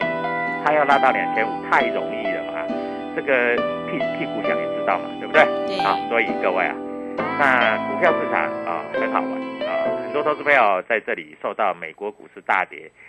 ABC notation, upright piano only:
X:1
M:4/4
L:1/8
Q:1/4=67
K:Am
V:1 name="Upright piano"
[B,DGd]2 [B,EGe]2 [B,EGd]2 [B,EGd]2 | [B,EGd]2 [B,EGd]2 [B,EGd]2 [B,EGd]2 | [EABc]2 [B,,EAc]2 [CEAc]2 [B,,EAc]2 |]
V:2 name="Upright piano" clef=bass
[E,,E,]8 | [E,,E,]8 | [A,,,A,,]8 |]